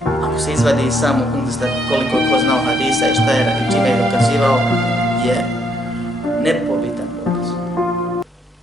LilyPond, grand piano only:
\new Staff \with { instrumentName = "Grand piano" } { \clef bass \time 4/4 \key ees \major \tempo 4 = 59 ees,8 bes,4. ees4 bes,8 g8 | bes,8 f4. d'4 f8 f'8 | }